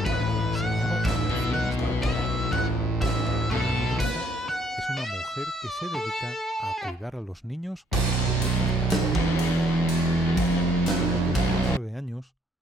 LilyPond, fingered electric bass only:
\new Staff \with { instrumentName = "Fingered electric bass" } { \clef bass \time 4/4 \key a \mixolydian \tempo 4 = 61 a,,4~ a,,16 b,,4~ b,,16 a,,4 b,,8 | r1 | b,,,4~ b,,,16 e,,4~ e,,16 eis,,4 b,,,8 | }